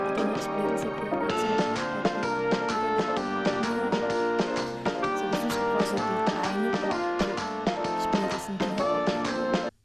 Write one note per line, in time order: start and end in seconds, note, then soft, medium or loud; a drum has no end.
0.00 0.28 C2 medium
0.00 0.13 D#3 medium
0.00 0.16 G3 medium
0.00 0.18 G3 medium
0.00 0.32 G#3 medium
0.00 0.32 C4 medium
0.00 0.33 C4 medium
0.00 0.16 G4 medium
0.00 0.34 C5 medium
0.00 0.35 D#5 medium
0.00 1.27 D#5 medium
0.00 0.31 G#5 medium
0.00 0.32 G#5 medium
0.00 0.35 D#6 medium
0.17 1.08 G3 medium
0.17 0.22 G#3 medium
0.17 1.08 A#3 medium
0.17 0.22 C4 medium
0.17 1.08 C#4 medium
0.17 0.22 D#4 medium
0.17 1.08 G4 medium
0.17 0.22 A#4 medium
0.17 cross-stick medium
0.17 closed hi-hat medium
0.26 0.35 G#3 soft
0.26 0.35 C4 soft
0.26 0.35 D#4 soft
0.26 0.35 C5 medium
0.34 0.75 D#2 medium
0.34 1.07 D#3 medium
0.34 1.28 A#4 medium
0.34 1.28 C#5 medium
0.34 1.29 D#5 medium
0.34 1.28 G5 medium
0.34 1.28 A#5 medium
0.34 1.29 C#6 medium
0.34 kick loud
0.34 snare soft
0.64 0.74 G3 medium
0.64 0.74 C#4 medium
0.64 0.74 D#4 medium
0.64 0.74 A#4 medium
0.82 1.11 C#2 medium
0.82 kick medium
0.82 mid tom medium
0.98 floor tom medium
1.11 1.27 A#1 medium
1.11 1.16 G3 medium
1.11 1.16 C#4 medium
1.11 1.16 D#4 medium
1.11 1.16 F4 medium
1.11 floor tom medium
1.20 1.29 G3 medium
1.20 1.29 C#4 medium
1.20 1.29 D#4 medium
1.20 1.29 A#4 medium
1.29 1.54 A#1 loud
1.29 2.01 A#2 medium
1.29 1.73 A3 medium
1.29 2.19 D4 medium
1.29 2.19 F4 medium
1.29 1.73 A4 loud
1.29 kick loud
1.29 crash loud
1.29 tambourine medium
1.58 1.74 A1 loud
1.58 1.68 A#3 medium
1.58 1.68 D4 medium
1.58 1.68 F4 medium
1.58 1.68 A4 medium
1.58 1.68 D5 medium
1.58 snare loud
1.58 ride medium
1.58 tambourine medium
1.76 2.16 D2 loud
1.76 2.04 C4 medium
1.76 2.04 C5 loud
1.76 kick medium
1.76 clap loud
1.76 ride medium
1.76 tambourine loud
2.05 2.10 A#3 medium
2.05 2.22 C4 medium
2.05 2.10 D4 medium
2.05 2.10 F4 medium
2.05 2.10 A4 medium
2.05 2.22 C5 loud
2.05 2.10 F5 medium
2.05 snare loud
2.05 ride medium
2.05 tambourine medium
2.14 2.24 A#3 medium
2.14 2.24 D4 medium
2.14 2.24 F4 medium
2.14 2.24 A4 medium
2.14 2.24 D5 medium
2.23 2.63 C2 loud
2.23 2.70 A#3 loud
2.23 2.69 D4 medium
2.23 2.69 F4 medium
2.23 2.70 A#4 loud
2.23 kick loud
2.23 ride medium
2.23 tambourine medium
2.51 2.57 A#3 medium
2.51 2.57 D4 medium
2.51 2.57 F4 medium
2.51 2.57 A4 medium
2.51 2.57 C5 medium
2.51 snare loud
2.51 ride medium
2.51 tambourine medium
2.60 2.70 A#3 medium
2.60 2.70 D4 medium
2.60 2.70 F4 medium
2.60 2.71 A4 medium
2.60 2.71 D5 medium
2.70 3.10 A#1 medium
2.70 3.17 A3 medium
2.70 3.14 D4 medium
2.70 3.14 F4 medium
2.70 3.17 A4 loud
2.70 kick loud
2.70 clap loud
2.70 ride medium
2.70 tambourine loud
2.98 3.03 A#3 medium
2.98 3.04 D4 medium
2.98 3.04 F4 medium
2.98 3.04 A4 medium
2.98 3.04 F5 medium
2.98 kick loud
2.98 snare loud
2.98 ride medium
2.98 tambourine medium
3.08 3.17 A#3 medium
3.08 3.17 D4 medium
3.08 3.17 F4 medium
3.08 3.17 A4 medium
3.08 3.17 C5 medium
3.16 3.41 G1 loud
3.16 3.89 G2 medium
3.16 3.63 G3 loud
3.16 3.63 A#3 medium
3.16 3.91 D4 medium
3.16 3.63 G4 loud
3.16 kick loud
3.16 ride medium
3.16 tambourine medium
3.45 3.61 F1 loud
3.45 3.55 A#3 medium
3.45 3.55 D4 medium
3.45 3.55 F4 medium
3.45 3.55 G4 medium
3.45 3.55 D5 medium
3.45 snare loud
3.45 ride medium
3.45 tambourine medium
3.63 4.10 G1 loud
3.63 3.91 A#3 medium
3.63 3.91 A#4 loud
3.63 kick medium
3.63 clap medium
3.63 ride medium
3.63 tambourine loud
3.92 4.82 A#3 loud
3.92 3.97 A#3 medium
3.92 4.82 D4 medium
3.92 3.97 D4 medium
3.92 4.82 F4 medium
3.92 3.97 F4 medium
3.92 3.97 G4 medium
3.92 4.82 A#4 loud
3.92 3.97 A#4 medium
3.92 snare loud
3.92 ride medium
3.92 tambourine medium
4.01 4.10 A#3 medium
4.01 4.10 D4 medium
4.01 4.10 F4 medium
4.01 4.10 G4 medium
4.01 4.10 D5 medium
4.10 4.50 A#1 loud
4.10 4.82 A#2 medium
4.10 kick loud
4.10 ride medium
4.10 tambourine medium
4.38 4.44 A#3 medium
4.38 4.44 D4 medium
4.38 4.44 F4 medium
4.38 4.44 G#4 medium
4.38 4.44 C5 medium
4.38 snare loud
4.38 ride medium
4.38 tambourine medium
4.47 4.58 A#3 medium
4.47 4.58 D4 medium
4.47 4.58 F4 medium
4.47 4.58 G#4 medium
4.47 4.58 C5 medium
4.57 4.82 C2 medium
4.57 kick medium
4.57 clap loud
4.57 ride medium
4.57 tambourine loud
4.85 4.91 A#3 medium
4.85 4.91 D4 medium
4.85 4.91 F4 medium
4.85 4.91 G#4 medium
4.85 4.91 A#4 loud
4.85 kick loud
4.85 snare loud
4.85 ride medium
4.85 tambourine medium
4.94 5.03 A#3 medium
4.94 5.03 D4 medium
4.94 5.04 F4 medium
4.94 5.04 G#4 medium
4.94 5.04 C5 medium
5.03 5.29 D#2 loud
5.03 5.75 D#3 medium
5.03 5.47 G3 loud
5.03 5.50 A#3 medium
5.03 5.49 D4 medium
5.03 5.47 G4 loud
5.03 kick loud
5.03 ride medium
5.03 tambourine medium
5.32 5.48 F2 loud
5.32 5.42 A#3 medium
5.32 5.42 D4 medium
5.32 5.42 D#4 medium
5.32 5.42 G4 medium
5.32 5.42 D5 medium
5.32 snare loud
5.32 ride medium
5.32 tambourine medium
5.50 5.90 G2 loud
5.50 5.97 A#3 loud
5.50 5.96 D4 medium
5.50 6.40 G4 medium
5.50 5.97 A#4 loud
5.50 kick medium
5.50 clap loud
5.50 ride medium
5.50 tambourine loud
5.79 5.84 A#3 medium
5.79 5.84 D4 medium
5.79 5.84 D#4 medium
5.79 5.84 G4 medium
5.79 5.84 D5 medium
5.79 snare loud
5.79 ride medium
5.79 tambourine medium
5.88 5.98 A#3 medium
5.88 5.99 D4 medium
5.88 5.98 D#4 medium
5.88 5.99 G4 medium
5.88 5.99 C5 medium
5.97 6.37 A2 loud
5.97 6.41 A3 loud
5.97 6.44 D4 medium
5.97 6.41 A4 loud
5.97 kick loud
5.97 ride medium
5.97 tambourine medium
6.26 6.31 A#3 medium
6.26 6.31 D4 medium
6.26 6.31 D#4 medium
6.26 6.31 G4 medium
6.26 6.31 D#5 medium
6.26 snare loud
6.26 ride medium
6.26 tambourine medium
6.35 6.45 A#3 medium
6.35 6.45 D4 medium
6.35 6.45 D#4 medium
6.35 6.45 G4 medium
6.35 6.45 D5 medium
6.44 6.84 E2 medium
6.44 6.91 G3 medium
6.44 6.88 A#3 medium
6.44 6.88 D4 medium
6.44 6.91 G4 loud
6.44 kick loud
6.44 clap loud
6.44 ride medium
6.44 tambourine loud
6.73 6.78 A#3 medium
6.73 6.78 D4 medium
6.73 6.78 D#4 medium
6.73 6.78 G4 medium
6.73 6.78 D5 medium
6.73 kick medium
6.73 snare loud
6.73 ride medium
6.73 tambourine medium
6.82 6.91 A#3 medium
6.82 6.91 D4 medium
6.82 6.91 D#4 medium
6.82 6.91 G4 medium
6.82 6.91 D#5 medium
6.91 7.20 F2 loud
6.91 7.38 F3 loud
6.91 7.81 A#3 medium
6.91 7.81 D4 medium
6.91 7.38 F4 loud
6.91 kick loud
6.91 ride medium
6.91 tambourine medium
7.20 7.35 D2 loud
7.20 7.30 F4 medium
7.20 7.30 A#4 medium
7.20 7.30 D5 medium
7.20 snare loud
7.20 clap medium
7.20 ride medium
7.20 tambourine medium
7.38 7.78 G2 medium
7.38 7.66 A3 medium
7.38 7.66 A4 loud
7.38 kick medium
7.38 clap medium
7.38 ride medium
7.38 tambourine loud
7.67 8.56 A3 medium
7.67 8.56 C4 medium
7.67 8.57 D#4 medium
7.67 7.71 F4 medium
7.67 8.56 A4 loud
7.67 7.72 A#4 medium
7.67 7.72 F5 medium
7.67 snare loud
7.67 ride medium
7.67 tambourine medium
7.76 7.85 F4 medium
7.76 7.85 A#4 medium
7.76 7.85 D5 medium
7.84 8.24 F2 loud
7.84 kick loud
7.84 ride medium
7.84 tambourine medium
8.12 8.18 C4 medium
8.12 8.18 D#4 medium
8.12 8.18 F4 medium
8.12 8.18 A4 medium
8.12 8.18 D#5 medium
8.12 snare loud
8.12 ride medium
8.12 tambourine medium
8.22 8.32 C4 medium
8.22 8.32 D#4 medium
8.22 8.32 F4 medium
8.22 8.32 A4 medium
8.22 8.32 D#5 medium
8.31 8.56 D2 loud
8.31 kick loud
8.31 clap loud
8.31 ride medium
8.31 tambourine loud
8.60 8.75 D#2 medium
8.60 8.65 C4 medium
8.60 8.65 D#4 medium
8.60 8.65 F4 medium
8.60 8.65 A4 medium
8.60 8.65 C5 loud
8.60 kick loud
8.60 snare loud
8.60 ride medium
8.60 tambourine medium
8.69 8.78 C4 medium
8.69 8.78 D#4 medium
8.69 8.78 F4 medium
8.69 8.78 A4 medium
8.69 8.78 D#5 medium
8.78 9.03 A#1 medium
8.78 9.50 A#2 medium
8.78 9.69 F3 medium
8.78 9.69 A#3 medium
8.78 9.69 D4 medium
8.78 9.22 D4 loud
8.78 9.25 F4 medium
8.78 9.69 A4 medium
8.78 9.25 A4 medium
8.78 9.22 D5 loud
8.78 kick loud
8.78 ride medium
8.78 tambourine medium
9.06 9.22 A1 medium
9.06 9.16 A#3 medium
9.06 9.16 D4 medium
9.06 9.17 F4 medium
9.06 9.17 A4 medium
9.06 9.17 D5 medium
9.06 snare loud
9.06 ride medium
9.06 tambourine medium
9.25 9.65 G1 medium
9.25 9.69 C4 medium
9.25 9.69 F4 medium
9.25 9.69 A4 medium
9.25 9.69 C5 loud
9.25 kick medium
9.25 clap loud
9.25 ride medium
9.25 tambourine loud
9.54 9.59 A#3 medium
9.54 9.59 D4 medium
9.54 9.59 F4 medium
9.54 9.59 A4 medium
9.54 9.59 C5 medium
9.54 snare loud
9.54 ride medium
9.54 tambourine medium
9.63 9.69 A#3 medium
9.63 9.69 D4 medium
9.63 9.69 F4 medium
9.63 9.69 A4 medium
9.63 9.69 D5 medium